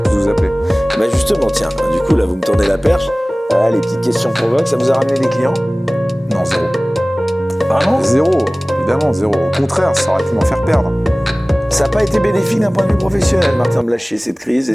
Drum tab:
HH |x--------x--------x-----x-----x-----x-x-x-x-x-x-|x--------x--------x-----x-----x-----------------|x--------x--------x-----x-----x-----x-x-x-x-x-x-|x--------x--------x-----x-----x-----------x-----|
CP |------------------------x-----------------------|------------------------x-----------------------|------------------------x-----------------------|------------------------------------x-----------|
SD |------------------r-----------------------r-----|------------------r-----------------------------|------------------r-----------------------r-----|------------------r-----------------------r-----|
BD |o--------o--------o-----------o-----------------|---------o-----------o--------o-----------------|------------------------------------------------|------------------------------------------------|

HH |x--------x--------x-----x-----x-----x-x-x-x-x-x-|x--------x--------x-----x-----x-----------o-----|x--------x--------x-----x-----x-----x-x-x-x-x-x-|x--------x--------x-----x-----x-----------x-----|
CP |------------------------x-----------------------|------------------------x-----------x-----------|------------------------x-----------------------|------------------------------------x-----------|
SD |------------------r-----------------------r-----|------------------r-----------------------r-----|------------------r-----------------------r-----|------------------r-----------------------r-----|
BD |------------------------------------------------|------------------------------------------------|o--------o--------o-----------o-----------------|---------------------o--------o-----------------|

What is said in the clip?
puissent vous appeler. Ah bah justement, tiens, du coup, là, vous me tournez la perche. Euh, les petites questions provoquent. Ça vous a ramené des clients? Non, zéro. Vraiment Zéro, évidemment, zéro. Au contraire, ça aurait pu m'en faire perdre. Ça n'a pas été bénéfique d'un point de vue professionnel, Martin Blachier, cette crise et